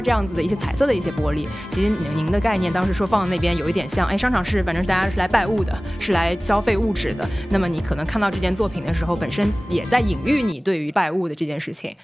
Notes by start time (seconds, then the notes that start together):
0.06 A1 G3 A3 B3 C4 E4 G4 C6, kick, closed hi-hat, shaker
0.21 A3, shaker
0.35 A2 C4, open hi-hat
0.49 G3, muted fingered electric bass stroke, closed hi-hat, high conga, shaker
0.62 A1 A3, kick, snare, closed hi-hat, shaker
0.77 C4, closed hi-hat, shaker
0.89 A2 G3 B3 C4 E4, open hi-hat, low conga
1.04 E4 G4, closed hi-hat, high conga, shaker
1.17 A1 G3 G4, kick, closed hi-hat, shaker
1.32 A3, low conga, shaker
1.45 A2 C4 E4, open hi-hat
1.59 G3, muted fingered electric bass stroke, closed hi-hat, shaker
1.72 A1 A3 D4, kick, snare, closed hi-hat, shaker
1.87 C4, shaker
2.00 A2 G3, open hi-hat
2.14 E4, closed hi-hat, shaker
2.27 A1 G3 B3 C4 E4, kick, closed hi-hat, shaker
2.42 A3, shaker
2.55 A2 C4 D4, open hi-hat
2.69 G3, muted fingered electric bass stroke, closed hi-hat, high conga, shaker
2.82 A1 A3, kick, snare, closed hi-hat, shaker
2.97 C4, closed hi-hat, shaker
3.09 A2 G3 B3 C4 E4, open hi-hat, low conga
3.24 E4, closed hi-hat, high conga, shaker
3.37 A1 G3 E4, kick, closed hi-hat, shaker
3.52 A3, muted fingered electric bass stroke, low conga, shaker
3.65 A2 C4, open hi-hat
3.79 G3, muted fingered electric bass stroke, closed hi-hat, shaker
3.92 A1 A3, kick, snare, closed hi-hat, shaker
4.06 C4, snare, shaker
4.20 E1 G#3 F4 D5, open hi-hat
4.34 E4, closed hi-hat, high conga, shaker
4.47 E2 G#3 B3 D4 F4, kick, closed hi-hat, shaker
4.62 B3, shaker
4.75 E1 D4, open hi-hat
4.90 G#3, muted fingered electric bass stroke, closed hi-hat, high conga, shaker
5.02 E2 B3, kick, snare, closed hi-hat, shaker
5.17 D4, closed hi-hat, shaker
5.29 E1 G#3 B3 D4 F4, open hi-hat, low conga
5.44 E4, closed hi-hat, high conga, shaker
5.58 E2 G#3, kick, closed hi-hat, shaker
5.72 B3, low conga, shaker
5.85 E1 D4, open hi-hat
6.00 G#3, muted fingered electric bass stroke, closed hi-hat, shaker
6.13 E2 B3, kick, snare, closed hi-hat, shaker
6.27 D4, shaker
6.40 E1 G#3, open hi-hat
6.55 E4, closed hi-hat, shaker
6.67 D2 F3 A3 C4 E4 F4, kick, closed hi-hat, shaker
6.82 C4, closed hi-hat, shaker
6.95 A1 D4, open hi-hat
7.10 A3, muted fingered electric bass stroke, closed hi-hat, high conga, shaker
7.23 D2 C4, kick, snare, closed hi-hat, shaker
7.37 D4, closed hi-hat, shaker
7.50 A1 A3 C4 E4 F4, open hi-hat, low conga
7.65 F4, closed hi-hat, high conga, shaker
7.78 D2 A3, kick, closed hi-hat, shaker
7.91 C4, muted fingered electric bass stroke, closed hi-hat, low conga, shaker
8.06 A1 D4, open hi-hat
8.20 A3, muted fingered electric bass stroke, closed hi-hat, shaker
8.33 D2 C4, kick, snare, open hi-hat, shaker
8.47 D4, snare, closed hi-hat, shaker
8.61 A1 A3, open hi-hat
8.74 F4, closed hi-hat, high conga, shaker
8.87 A1 G3 A3 B3 C4 E4 G4 C6, kick, closed hi-hat, shaker
9.02 A3, shaker
9.15 A2 C4, open hi-hat
9.30 G3, muted fingered electric bass stroke, closed hi-hat, high conga, shaker
9.43 A1 A3, kick, snare, closed hi-hat, shaker
9.57 C4, closed hi-hat, shaker
9.70 A2 G3 B3 C4 E4, open hi-hat, low conga
9.84 E4 G4, closed hi-hat, high conga, shaker
9.98 A1 G3 G4, kick, closed hi-hat, shaker
10.12 A3, low conga, shaker
10.26 A2 C4 E4, open hi-hat
10.40 G3, muted fingered electric bass stroke, closed hi-hat, shaker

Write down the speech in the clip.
这样子的一些彩色的一些玻璃，其实您您的概念当时说放在那边有一点像，哎，商场是反正是大家是来拜物的，是来消费物质的。那么你可能看到这件作品的时候，本身也在隐喻你对于拜物的这件事情。